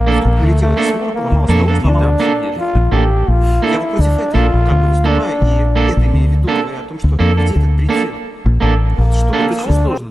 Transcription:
Already playing: fingered electric bass A#1, trombone A#3
0.06 clean electric guitar A#3 D4 A4
0.25 fingered electric bass A#1
0.42 fingered electric bass D2, trombone A3
0.63 trombone A3
0.77 clean electric guitar A#3 D4 A4
1.15 trombone A#3
1.32 fingered electric bass D2
1.48 fingered electric bass F2, clean electric guitar A#3 D4 A4
1.68 clean electric guitar A#3 D4 A4
1.84 fingered electric bass D2, trombone D4
2.20 clean electric guitar A#3 D4 A4
2.59 trombone F4
2.75 fingered electric bass A#1
2.91 fingered electric bass A1, clean electric guitar A#3 D4 A4, trombone G4
3.28 fingered electric bass A#1, trombone F4
3.62 clean electric guitar A#3 D4 A4, trombone E4
3.99 fingered electric bass D2, trombone D4
4.34 fingered electric bass A#1, clean electric guitar A#3 D4 A4, trombone F4
4.54 fingered electric bass A#1
4.71 fingered electric bass D2
5.04 clean electric guitar A#3 D4 A4, trombone D4
5.42 fingered electric bass A#1
5.76 clean electric guitar A#3 D4 A4
5.97 fingered electric bass A#1
6.14 fingered electric bass D2
6.47 clean electric guitar A#3 D4 A4
7.04 fingered electric bass D2
7.19 fingered electric bass F2, clean electric guitar A#3 D4 A4
7.37 clean electric guitar A#3 D4 A4
7.56 fingered electric bass D2
7.89 clean electric guitar A#3 D4 A4
8.46 fingered electric bass A#1
8.60 fingered electric bass A1, clean electric guitar A#3 D4 A4
8.98 fingered electric bass A#1, trombone A#3
9.33 clean electric guitar A#3 D4 A4
9.68 fingered electric bass D2, trombone D4
9.87 trombone C4

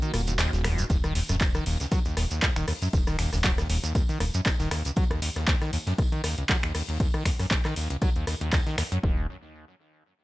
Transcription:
Already playing: analog synth pad D#3 A#3 F#4
0.02 acid bass D#3, closed hi-hat, shekere
0.14 analog synth bass D#1, acid bass A#2, cross-stick, open hi-hat, tambourine
0.27 acid bass D#2, closed hi-hat, shekere
0.38 acid bass D#2, cross-stick, snare, clap, closed hi-hat, tambourine, shekere
0.53 acid bass D#1, analog synth bass D#1, snare, closed hi-hat, shekere
0.64 acid bass F2, finger snap, cross-stick, snare, open hi-hat, tambourine
0.78 acid bass G#2, closed hi-hat, shekere
0.90 analog synth bass D#1, acid bass D#2, kick, closed hi-hat, tambourine, shekere
1.04 acid bass D#3, cross-stick, closed hi-hat, shekere
1.15 acid bass D#2, open hi-hat, tambourine
1.29 analog synth bass D#1, acid bass F#2, cross-stick, snare, closed hi-hat, shekere
1.41 acid bass D#1, kick, snare, clap, closed hi-hat, tambourine, shekere
1.54 acid bass D#3, cross-stick, snare, closed hi-hat, shekere
1.66 analog synth bass D#1, acid bass D#2, open hi-hat, tambourine
1.80 acid bass C#2, snare, closed hi-hat, shekere
1.91 acid bass F#3, kick, cross-stick, closed hi-hat, tambourine, shekere
2.05 acid bass D#2, closed hi-hat, shekere
2.17 analog synth bass D#1, acid bass D#2, cross-stick, snare, open hi-hat, tambourine
2.31 acid bass D#2, closed hi-hat, shekere
2.42 acid bass D#2, kick, cross-stick, snare, clap, closed hi-hat, tambourine, shekere
2.56 analog synth bass D#1, acid bass D#3, finger snap, snare, closed hi-hat, shekere
2.68 acid bass D#2, cross-stick, open hi-hat
2.82 acid bass F#2, closed hi-hat, shekere
2.93 analog synth bass D#1, acid bass D#1, kick, closed hi-hat, tambourine, shekere
3.07 acid bass D#3, cross-stick, closed hi-hat, shekere
3.19 acid bass D#2, finger snap, snare, open hi-hat, tambourine
3.33 analog synth bass D#1, acid bass C#2, cross-stick, snare, open hi-hat, shekere
3.44 acid bass F#3, kick, snare, clap, closed hi-hat, tambourine, shekere
3.58 acid bass D#2, cross-stick, snare, closed hi-hat, shekere
3.70 analog synth bass D#1, acid bass D#2, open hi-hat, tambourine
3.84 acid bass D#2, closed hi-hat, shekere
3.95 kick, cross-stick, closed hi-hat, tambourine, shekere
4.09 acid bass D#3, closed hi-hat, shekere
4.20 analog synth bass D#1, acid bass D#2, cross-stick, open hi-hat, tambourine
4.34 acid bass F#2, closed hi-hat, shekere
4.45 acid bass D#1, kick, cross-stick, snare, clap, closed hi-hat, tambourine, shekere
4.60 analog synth bass D#1, acid bass D#3, snare, closed hi-hat, shekere
4.71 acid bass D#2, finger snap, cross-stick, snare, open hi-hat, tambourine
4.85 acid bass C#2, closed hi-hat, shekere
4.96 acid bass F#3, kick, closed hi-hat, tambourine
5.11 acid bass D#2, cross-stick, closed hi-hat
5.22 acid bass D#2, open hi-hat, tambourine
5.36 acid bass D#2, cross-stick, snare, closed hi-hat
5.47 acid bass D#2, kick, snare, clap, closed hi-hat, tambourine
5.61 acid bass D#3, cross-stick, snare, closed hi-hat
5.73 acid bass D#2, open hi-hat, tambourine
5.87 acid bass F#2, snare, closed hi-hat
5.98 acid bass D#1, kick, cross-stick, closed hi-hat, tambourine
6.12 acid bass D#3, closed hi-hat
6.24 acid bass D#2, cross-stick, snare, open hi-hat, tambourine
6.38 acid bass C#2, closed hi-hat
6.49 acid bass F#3, kick, cross-stick, snare, clap, closed hi-hat, tambourine
6.63 acid bass D#2, finger snap, snare, closed hi-hat
6.75 acid bass D#2, cross-stick, open hi-hat
6.89 acid bass D#2, closed hi-hat
7.00 kick, closed hi-hat, tambourine
7.14 acid bass D#3, cross-stick, closed hi-hat
7.25 acid bass D#2, finger snap, kick, snare, open hi-hat, tambourine
7.39 acid bass F#2, cross-stick, snare, open hi-hat
7.50 acid bass D#1, kick, snare, clap, closed hi-hat, tambourine
7.65 acid bass D#3, cross-stick, snare, clap, closed hi-hat
7.76 acid bass D#2, open hi-hat, tambourine
7.90 acid bass C#2, closed hi-hat
8.02 acid bass F#3, kick, cross-stick, closed hi-hat, tambourine
8.16 acid bass D#2, closed hi-hat
8.27 acid bass D#2, cross-stick, open hi-hat, tambourine
8.41 acid bass D#2, closed hi-hat
8.53 acid bass D#2, kick, cross-stick, snare, clap, closed hi-hat, tambourine
8.66 acid bass D#3, snare, closed hi-hat
8.78 acid bass D#2, finger snap, cross-stick, snare, open hi-hat, tambourine
8.92 acid bass F#2, closed hi-hat
9.03 analog synth bass D#1, acid bass D#2, kick

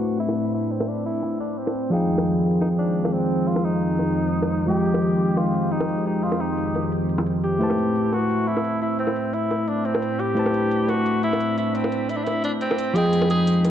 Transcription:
Already playing: analog synth pad A2 C4 D4 B5, tine electric piano A3 E4 B4 C5 A5, tenor saxophone F#4
0.02 closed hi-hat
0.20 tenor saxophone E4, closed hi-hat
0.28 high bongo
0.37 closed hi-hat
0.54 tenor saxophone E4, closed hi-hat
0.71 tenor saxophone C4, closed hi-hat
0.80 high bongo
0.89 tenor saxophone D4, closed hi-hat
1.06 tenor saxophone E4, closed hi-hat
1.23 closed hi-hat, high bongo
1.40 tenor saxophone D4, closed hi-hat
1.58 tenor saxophone C4, closed hi-hat
1.67 high bongo
1.75 closed hi-hat
1.90 analog synth pad F2 D#3 G#3, tine electric piano F3 F4 G#4 F5, tenor saxophone D#4, closed hi-hat
1.94 tine electric piano G5
2.09 closed hi-hat
2.18 high bongo
2.26 closed hi-hat
2.44 closed hi-hat
2.61 tenor saxophone D#4, closed hi-hat, high bongo
2.78 tenor saxophone D4, closed hi-hat
2.95 closed hi-hat
3.05 high bongo
3.13 tenor saxophone C4, closed hi-hat
3.30 closed hi-hat
3.47 tenor saxophone F4, closed hi-hat
3.56 high bongo
3.64 tenor saxophone D#4, closed hi-hat
3.82 closed hi-hat
3.99 closed hi-hat, high bongo
4.16 closed hi-hat
4.33 closed hi-hat
4.42 high bongo
4.51 closed hi-hat
4.66 tine electric piano F3 G#3 F4 D#5, analog synth pad G4, tenor saxophone G4, closed hi-hat
4.70 tine electric piano G5
4.85 closed hi-hat
4.94 high bongo
5.02 closed hi-hat
5.20 closed hi-hat
5.37 tenor saxophone F4, closed hi-hat, high bongo
5.54 closed hi-hat
5.71 tenor saxophone D#4, closed hi-hat
5.80 high bongo
5.89 closed hi-hat
6.06 tenor saxophone D#4, closed hi-hat
6.23 tenor saxophone F4, closed hi-hat
6.32 high bongo
6.40 tenor saxophone D#4, closed hi-hat
6.58 closed hi-hat
6.75 closed hi-hat, high bongo
6.92 closed hi-hat
7.09 closed hi-hat
7.18 high bongo
7.26 closed hi-hat
7.44 tenor saxophone G4, closed hi-hat
7.59 analog synth pad A2 C4 E4 B5, tine electric piano A3 E4 B4 C5, closed hi-hat
7.63 tine electric piano A5
7.70 high bongo
7.78 closed hi-hat
7.96 closed hi-hat
8.13 tenor saxophone F#4, closed hi-hat, high bongo
8.30 closed hi-hat
8.47 tenor saxophone E4, closed hi-hat
8.57 high bongo
8.64 closed hi-hat
8.82 tenor saxophone E4, closed hi-hat
8.99 tenor saxophone C4, closed hi-hat
9.07 high bongo
9.16 closed hi-hat
9.33 tenor saxophone E4, closed hi-hat
9.51 closed hi-hat, high bongo
9.68 tenor saxophone D4, closed hi-hat
9.85 tenor saxophone C4, closed hi-hat
9.95 high bongo
10.02 closed hi-hat
10.20 tenor saxophone G4, closed hi-hat
10.35 tine electric piano A3 E4 B4 C5, analog synth pad D4, closed hi-hat
10.39 tine electric piano A5
10.46 high bongo
10.54 closed hi-hat
10.71 closed hi-hat
10.89 tenor saxophone F#4, closed hi-hat, high bongo
11.06 closed hi-hat
11.23 tenor saxophone E4, closed hi-hat
11.33 high bongo
11.40 closed hi-hat
11.58 tenor saxophone E4, closed hi-hat
11.75 tenor saxophone C4, closed hi-hat
11.84 high bongo
11.92 closed hi-hat
12.09 tenor saxophone E4, closed hi-hat
12.17 tenor saxophone D4
12.24 tenor saxophone E4, closed hi-hat, high bongo
12.44 tenor saxophone D4, closed hi-hat
12.61 tenor saxophone C4, closed hi-hat
12.71 high bongo
12.78 closed hi-hat
12.93 analog synth pad F2 G#3 D#4, tine electric piano F3 F4 G#4 D#5, tenor saxophone G#4, closed hi-hat
12.98 tine electric piano G5
13.13 closed hi-hat
13.22 high bongo
13.30 tenor saxophone G#4, closed hi-hat
13.47 closed hi-hat
13.65 closed hi-hat, high bongo

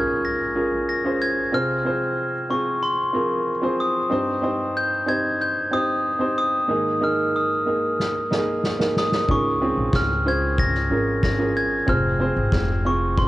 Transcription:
Already playing: upright piano G#2 C#4 F4 G#4 A#4, glockenspiel G#6, impact
0.25 glockenspiel A#6
0.55 upright piano C#4 F4 G#4 A#4
0.89 glockenspiel A#6
1.04 upright piano C#4 F4 G#4 C5
1.22 glockenspiel G#6
1.52 upright piano C3 C4 F4 G#4 C5, glockenspiel F6
1.85 upright piano C4 F4 G#4 C5
2.50 upright piano C4 F4 G#4, glockenspiel C#6
2.83 glockenspiel C6
3.13 upright piano C4 F4 G#4 A#4
3.62 upright piano C4 F4 G#4 C5
3.80 glockenspiel D#6
4.10 upright piano G2 C4 D#4 G4 C5
4.42 upright piano C4 D#4 G4 C5
4.77 glockenspiel G6
5.06 upright piano C4 D#4 G4 C5, glockenspiel G#6
5.42 glockenspiel G6
5.71 upright piano C4 D#4 G4 C5, glockenspiel D#6
6.19 upright piano C4 D#4 G4 C5
6.38 glockenspiel D#6
6.68 upright piano G#2 D#3 A#3 D#4 G#4 A#4
7.01 upright piano A#3 D#4 G#4 A#4, glockenspiel F6
7.36 glockenspiel D#6
7.66 upright piano A#3 D#4 G#4 A#4
8.00 snare
8.30 upright piano A#3 D#4 G#4 A#4, snare
8.64 snare
8.79 upright piano A#3 D#4 G#4 A#4, snare
8.96 glockenspiel D#6, snare
9.12 snare
9.28 upright bass C#2, upright piano G#2 C#4 F4 G#4 A#4, glockenspiel C#6, kick
9.61 upright piano C4 C#4 F4 G#4
9.77 upright bass A#1
9.93 upright bass C#2, glockenspiel F6, kick, snare
10.25 upright piano C#4 F4 G#4 C5, glockenspiel G#6
10.58 glockenspiel A#6, kick
10.75 snare
10.90 upright bass G#1, upright piano C#4 F4 G#4 A#4
11.23 glockenspiel A#6, kick, snare
11.38 upright piano C#4 F4 G#4 A#4
11.57 glockenspiel G#6
11.86 upright bass F1, upright piano C3 C4 F4 G#4 C5, glockenspiel F6, kick
12.20 upright piano C4 F4 G#4 C5
12.36 upright bass G#1
12.52 upright bass F1, kick, snare
12.85 upright piano C4 F4 G#4, glockenspiel C#6
13.17 glockenspiel C6, kick

